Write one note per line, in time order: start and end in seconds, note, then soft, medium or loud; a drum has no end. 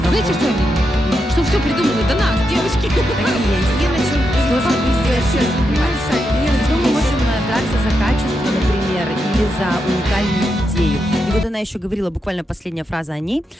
0.04 0.18 D2 loud
0.04 0.57 D3 medium
0.04 0.60 A3 medium
0.04 0.38 B3 medium
0.04 0.57 D4 loud
0.04 0.57 F#4 loud
0.04 0.41 B4 loud
0.04 kick loud
0.04 crash medium
0.22 0.36 D2 medium
0.40 0.54 D2 loud
0.40 0.74 C#4 medium
0.40 0.78 C#5 medium
0.40 snare loud
0.40 crash medium
0.58 0.72 D2 loud
0.58 1.47 D3 medium
0.58 1.47 A3 medium
0.58 1.47 D4 medium
0.58 1.46 F#4 medium
0.58 kick medium
0.75 0.90 D2 medium
0.75 1.45 D3 medium
0.75 1.46 A3 medium
0.75 1.47 D4 loud
0.75 1.10 D4 medium
0.75 1.47 F#4 medium
0.75 1.14 D5 loud
0.75 kick loud
0.75 crash medium
0.94 1.08 D2 loud
0.94 kick medium
1.12 1.25 D2 medium
1.12 1.46 F#4 medium
1.12 1.49 F#5 loud
1.12 snare loud
1.12 crash medium
1.30 1.44 G#1 medium
1.30 kick medium
1.47 1.61 A1 medium
1.47 1.99 A2 medium
1.47 2.00 E3 medium
1.47 2.00 A3 medium
1.47 2.00 C#4 medium
1.47 1.65 C#4 medium
1.47 1.99 E4 medium
1.47 1.68 C#5 loud
1.47 kick loud
1.47 crash medium
1.66 1.79 A1 medium
1.66 2.16 E4 medium
1.66 2.21 E5 loud
1.83 1.97 A1 medium
1.83 snare loud
1.83 crash medium
2.01 2.15 A1 loud
2.01 2.90 A2 medium
2.01 2.90 E3 medium
2.01 2.89 A3 medium
2.01 2.89 C#4 medium
2.01 2.89 E4 medium
2.01 kick medium
2.18 2.33 A1 medium
2.18 2.88 A2 medium
2.18 2.89 E3 medium
2.18 2.89 A3 medium
2.18 2.90 C#4 medium
2.18 2.90 E4 medium
2.18 kick loud
2.18 crash medium
2.22 2.37 E4 medium
2.22 2.39 E5 loud
2.37 2.50 A1 loud
2.37 2.71 A4 medium
2.37 2.71 A5 loud
2.37 kick medium
2.54 2.68 A1 medium
2.54 snare loud
2.54 crash medium
2.72 2.86 A1 medium
2.72 kick medium
2.90 3.04 G1 medium
2.90 3.43 G2 medium
2.90 3.43 D3 medium
2.90 3.44 G3 medium
2.90 3.07 B3 medium
2.90 3.44 B3 medium
2.90 3.43 D4 loud
2.90 3.41 G4 loud
2.90 3.10 B4 loud
2.90 kick loud
2.90 crash medium
3.08 3.22 G1 medium
3.08 3.26 B3 medium
3.08 3.27 B4 medium
3.26 3.39 G1 medium
3.26 3.43 C#4 medium
3.26 3.45 C#5 medium
3.26 snare loud
3.26 crash medium
3.42 3.58 G1 loud
3.42 4.32 D3 medium
3.42 4.32 G3 medium
3.42 4.32 B3 medium
3.42 4.32 D4 loud
3.42 3.94 D4 medium
3.42 4.31 G4 medium
3.42 3.85 D5 medium
3.42 kick medium
3.46 4.33 G2 medium
3.60 3.76 G1 loud
3.60 4.31 G2 medium
3.60 4.32 D3 medium
3.60 4.32 G3 medium
3.60 4.33 B3 medium
3.60 4.33 D4 medium
3.60 kick loud
3.60 crash medium
3.80 3.93 G1 medium
3.80 kick loud
3.85 3.99 C#5 medium
3.97 4.11 G1 medium
3.97 4.31 F#4 medium
3.97 4.33 F#5 loud
3.97 snare loud
3.97 crash medium
4.15 4.29 D#2 medium
4.15 kick medium
4.33 4.47 E1 loud
4.33 4.85 E3 medium
4.33 4.86 G#3 medium
4.33 4.86 B3 medium
4.33 4.50 E4 medium
4.33 4.85 E4 medium
4.33 4.84 G#4 loud
4.33 4.51 E5 medium
4.33 kick loud
4.33 crash medium
4.50 4.64 E1 medium
4.50 5.01 E4 medium
4.50 5.04 E5 loud
4.68 4.82 E1 medium
4.68 snare loud
4.68 crash medium
4.85 5.01 E1 loud
4.85 5.75 E3 medium
4.85 5.75 G#3 medium
4.85 5.75 B3 medium
4.85 5.74 E4 loud
4.85 5.74 G#4 loud
4.85 kick loud
5.04 5.18 E1 loud
5.04 5.75 E3 medium
5.04 5.75 G#3 medium
5.04 5.21 B3 medium
5.04 5.76 B3 medium
5.04 5.77 E4 medium
5.04 5.22 B4 loud
5.04 kick loud
5.04 crash medium
5.22 5.36 E1 medium
5.22 5.56 B3 medium
5.22 5.56 B4 medium
5.22 kick medium
5.40 5.54 E1 loud
5.40 snare loud
5.40 crash medium
5.58 5.76 C#2 medium
5.58 kick loud
5.75 5.90 D2 loud
5.75 6.28 D3 medium
5.75 6.30 A3 loud
5.75 6.09 D4 medium
5.75 6.28 D4 loud
5.75 6.27 F#4 loud
5.75 6.27 A4 loud
5.75 6.13 D5 medium
5.75 kick loud
5.75 crash medium
5.94 6.08 D2 medium
6.12 6.25 D2 medium
6.12 6.45 E4 medium
6.12 6.48 E5 medium
6.12 snare loud
6.12 crash medium
6.28 6.43 D2 loud
6.28 7.18 D3 medium
6.28 7.19 A3 medium
6.28 7.17 D4 medium
6.28 7.17 F#4 medium
6.28 7.21 A4 medium
6.28 kick medium
6.46 6.61 D2 loud
6.46 7.17 D3 medium
6.46 7.20 A3 medium
6.46 6.64 D4 medium
6.46 7.18 D4 medium
6.46 7.19 F#4 medium
6.46 6.64 D5 medium
6.46 kick loud
6.46 crash medium
6.64 6.79 D2 loud
6.64 6.81 B3 medium
6.64 6.83 B4 medium
6.64 kick medium
6.84 6.97 D2 loud
6.84 7.00 A3 medium
6.84 7.02 A4 medium
6.84 snare loud
6.84 crash medium
7.00 7.15 D2 medium
7.00 7.17 D4 medium
7.00 7.18 D5 medium
7.00 kick medium
7.18 7.33 A1 medium
7.18 7.71 A2 medium
7.18 7.71 E3 medium
7.18 7.72 A3 medium
7.18 7.52 C#4 medium
7.18 7.72 C#4 medium
7.18 7.71 E4 medium
7.18 7.70 A4 loud
7.18 7.52 C#5 medium
7.18 kick loud
7.18 crash medium
7.37 7.51 A1 medium
7.55 7.69 A1 medium
7.55 snare loud
7.55 crash medium
7.71 7.86 A1 medium
7.71 7.90 A2 medium
7.71 7.89 E3 medium
7.71 7.89 A3 medium
7.71 7.89 C#4 medium
7.71 7.89 E4 loud
7.71 7.88 A4 medium
7.71 kick medium
7.90 8.04 D2 loud
7.90 8.42 D3 medium
7.90 8.43 A3 loud
7.90 8.43 D4 loud
7.90 8.43 F#4 loud
7.90 8.41 A4 loud
7.90 kick loud
7.90 crash medium
8.08 8.22 D2 medium
8.08 kick medium
8.26 8.39 D2 medium
8.26 snare medium
8.42 8.61 D2 medium
8.42 8.60 A3 medium
8.42 8.61 D4 medium
8.42 8.61 F#4 medium
8.42 8.60 A4 medium
8.42 snare loud
8.46 8.60 D3 medium
8.61 8.75 D2 medium
8.61 8.78 D3 medium
8.61 8.79 F#3 medium
8.61 8.79 A3 medium
8.61 8.79 D4 loud
8.61 8.81 F#4 loud
8.61 kick loud
8.61 snare medium
8.80 8.94 D2 medium
8.80 8.96 D3 medium
8.80 8.97 F#3 loud
8.80 8.97 A3 medium
8.80 8.97 D4 medium
8.80 8.98 F#4 medium
8.80 snare medium
8.97 9.11 D2 medium
8.97 9.14 D3 medium
8.97 9.15 F#3 medium
8.97 9.15 A3 medium
8.97 9.16 D4 medium
8.97 9.17 F#4 loud
9.15 9.32 D3 loud
9.15 9.29 D3 medium
9.15 9.32 F#3 medium
9.15 9.32 A3 loud
9.15 9.33 D4 loud
9.15 9.35 F#4 loud
9.15 snare medium
9.33 9.47 D2 medium
9.33 9.49 D3 medium
9.33 9.50 F#3 medium
9.33 9.50 A3 medium
9.33 9.51 D4 medium
9.33 9.52 F#4 medium
9.33 kick loud
9.33 snare medium
9.50 9.65 D2 medium
9.50 9.67 D3 medium
9.50 9.68 F#3 loud
9.50 9.68 A3 loud
9.50 9.69 D4 loud
9.50 9.70 F#4 loud
9.69 9.83 D2 medium
9.69 9.86 D3 medium
9.69 9.87 F#3 medium
9.69 9.87 A3 medium
9.69 9.87 D4 medium
9.69 9.88 F#4 loud
9.69 snare medium
9.87 10.01 D#2 medium
9.87 10.04 D3 medium
9.87 10.04 F#3 medium
9.87 10.05 A3 medium
9.87 10.05 D4 medium
9.87 10.05 F#4 medium
9.87 snare medium
10.05 10.16 E1 medium
10.05 10.22 E3 medium
10.05 10.22 G#3 medium
10.05 10.23 B3 medium
10.05 10.24 G#4 medium
10.05 kick loud
10.05 crash loud
10.23 10.35 E1 medium
10.23 10.39 E3 medium
10.23 10.40 G#3 medium
10.23 10.57 B3 medium
10.23 10.59 B4 loud
10.41 10.63 E1 medium
10.41 10.57 E3 medium
10.41 10.57 G#3 medium
10.41 snare loud
10.41 open hi-hat medium
10.59 10.76 E3 medium
10.59 10.76 G#3 medium
10.59 kick medium
10.77 10.88 E1 medium
10.77 10.93 E3 medium
10.77 10.93 G#3 medium
10.77 11.11 B3 medium
10.77 11.14 B4 medium
10.77 kick loud
10.77 open hi-hat medium
10.95 11.06 E1 medium
10.95 11.12 E3 medium
10.95 11.12 G#3 medium
11.12 11.23 E1 medium
11.12 11.29 E3 medium
11.12 11.29 G#3 medium
11.12 11.31 F#4 medium
11.12 11.30 F#5 loud
11.12 snare loud
11.12 open hi-hat medium
11.30 11.42 G#1 medium
11.30 11.43 E3 medium
11.30 11.43 G#3 medium
11.30 11.43 E4 medium
11.30 11.43 E5 loud
11.30 kick medium